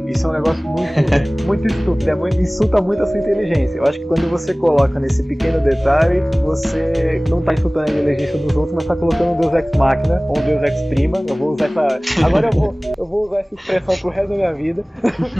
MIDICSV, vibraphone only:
0, 0, Header, 1, 2, 480
1, 0, Start_track
1, 0, Key_signature, 4, "major"
1, 0, Tempo, 618557
1, 835, Time_signature, 4, 2, 24, 8
1, 10045, End_track
2, 0, Start_track
2, 0, Title_t, "Vibraphone"
2, 0, Program_c, 0, 11
2, 0, Note_on_c, 0, 59, 85
2, 0, Note_on_c, 0, 63, 67
2, 0, Note_on_c, 0, 64, 65
2, 0, Note_on_c, 0, 73, 82
2, 350, Note_off_c, 0, 73, 0
2, 497, Note_on_c, 0, 80, 64
2, 499, Note_on_c, 0, 75, 58
2, 592, Note_off_c, 0, 80, 0
2, 593, Note_off_c, 0, 75, 0
2, 596, Note_on_c, 0, 76, 67
2, 601, Note_on_c, 0, 71, 59
2, 726, Note_off_c, 0, 76, 0
2, 729, Note_off_c, 0, 71, 0
2, 734, Note_on_c, 0, 73, 64
2, 739, Note_on_c, 0, 68, 58
2, 809, Note_off_c, 0, 59, 0
2, 813, Note_off_c, 0, 63, 0
2, 817, Note_off_c, 0, 64, 0
2, 825, Note_off_c, 0, 68, 0
2, 826, Note_on_c, 0, 56, 64
2, 830, Note_on_c, 0, 64, 71
2, 834, Note_on_c, 0, 68, 74
2, 838, Note_on_c, 0, 71, 90
2, 877, Note_on_c, 0, 57, 82
2, 888, Note_off_c, 0, 56, 0
2, 962, Note_off_c, 0, 73, 0
2, 1541, Note_on_c, 0, 56, 72
2, 1549, Note_on_c, 0, 63, 67
2, 1553, Note_off_c, 0, 64, 0
2, 1554, Note_off_c, 0, 68, 0
2, 1554, Note_on_c, 0, 66, 72
2, 1557, Note_off_c, 0, 71, 0
2, 1563, Note_on_c, 0, 73, 81
2, 1576, Note_off_c, 0, 57, 0
2, 2266, Note_off_c, 0, 66, 0
2, 2270, Note_on_c, 0, 75, 88
2, 2275, Note_on_c, 0, 66, 71
2, 2570, Note_off_c, 0, 75, 0
2, 2573, Note_off_c, 0, 66, 0
2, 2589, Note_off_c, 0, 63, 0
2, 2589, Note_on_c, 0, 71, 79
2, 2598, Note_on_c, 0, 63, 63
2, 2698, Note_off_c, 0, 73, 0
2, 2702, Note_off_c, 0, 63, 0
2, 2707, Note_on_c, 0, 73, 62
2, 2709, Note_off_c, 0, 71, 0
2, 2724, Note_off_c, 0, 56, 0
2, 2754, Note_off_c, 0, 73, 0
2, 2756, Note_on_c, 0, 71, 92
2, 2767, Note_on_c, 0, 63, 69
2, 3445, Note_off_c, 0, 71, 0
2, 3450, Note_off_c, 0, 63, 0
2, 3469, Note_on_c, 0, 67, 75
2, 3480, Note_on_c, 0, 59, 59
2, 3604, Note_on_c, 0, 68, 88
2, 3606, Note_off_c, 0, 59, 0
2, 3614, Note_off_c, 0, 67, 0
2, 3617, Note_on_c, 0, 59, 65
2, 4166, Note_off_c, 0, 59, 0
2, 4190, Note_on_c, 0, 76, 95
2, 4196, Note_off_c, 0, 68, 0
2, 4205, Note_on_c, 0, 68, 70
2, 4498, Note_off_c, 0, 68, 0
2, 4507, Note_on_c, 0, 73, 81
2, 4522, Note_off_c, 0, 76, 0
2, 4522, Note_on_c, 0, 64, 59
2, 4660, Note_off_c, 0, 73, 0
2, 4667, Note_off_c, 0, 64, 0
2, 4670, Note_on_c, 0, 73, 102
2, 4686, Note_on_c, 0, 64, 80
2, 5369, Note_off_c, 0, 64, 0
2, 5384, Note_on_c, 0, 69, 88
2, 5401, Note_on_c, 0, 63, 67
2, 5414, Note_off_c, 0, 73, 0
2, 5521, Note_on_c, 0, 71, 90
2, 5526, Note_off_c, 0, 63, 0
2, 5531, Note_off_c, 0, 69, 0
2, 5541, Note_on_c, 0, 63, 73
2, 6078, Note_off_c, 0, 71, 0
2, 6088, Note_off_c, 0, 63, 0
2, 6105, Note_on_c, 0, 73, 90
2, 6128, Note_on_c, 0, 66, 76
2, 6419, Note_off_c, 0, 66, 0
2, 6423, Note_on_c, 0, 71, 83
2, 6440, Note_off_c, 0, 73, 0
2, 6441, Note_on_c, 0, 63, 68
2, 6573, Note_off_c, 0, 71, 0
2, 6582, Note_on_c, 0, 71, 102
2, 6587, Note_off_c, 0, 63, 0
2, 6602, Note_on_c, 0, 63, 79
2, 7047, Note_off_c, 0, 63, 0
2, 7064, Note_on_c, 0, 77, 98
2, 7083, Note_off_c, 0, 71, 0
2, 7085, Note_on_c, 0, 69, 72
2, 7367, Note_off_c, 0, 77, 0
2, 7378, Note_off_c, 0, 69, 0
2, 7389, Note_on_c, 0, 74, 94
2, 7410, Note_on_c, 0, 65, 74
2, 7548, Note_on_c, 0, 75, 104
2, 7552, Note_off_c, 0, 65, 0
2, 7557, Note_off_c, 0, 74, 0
2, 7567, Note_on_c, 0, 68, 76
2, 7955, Note_off_c, 0, 75, 0
2, 7964, Note_off_c, 0, 68, 0
2, 7986, Note_on_c, 0, 76, 66
2, 8023, Note_on_c, 0, 75, 98
2, 8033, Note_off_c, 0, 76, 0
2, 8037, Note_on_c, 0, 68, 75
2, 8334, Note_off_c, 0, 68, 0
2, 8339, Note_on_c, 0, 71, 85
2, 8355, Note_on_c, 0, 63, 66
2, 8359, Note_off_c, 0, 75, 0
2, 8414, Note_off_c, 0, 71, 0
2, 8427, Note_off_c, 0, 63, 0
2, 8499, Note_on_c, 0, 66, 92
2, 8513, Note_on_c, 0, 57, 71
2, 9196, Note_off_c, 0, 66, 0
2, 9203, Note_off_c, 0, 57, 0
2, 9230, Note_on_c, 0, 68, 80
2, 9244, Note_on_c, 0, 59, 62
2, 9959, Note_on_c, 0, 75, 96
2, 9965, Note_on_c, 0, 66, 77
2, 10045, Note_off_c, 0, 59, 0
2, 10045, Note_off_c, 0, 66, 0
2, 10045, Note_off_c, 0, 68, 0
2, 10045, Note_off_c, 0, 75, 0
2, 10045, End_track
0, 0, End_of_file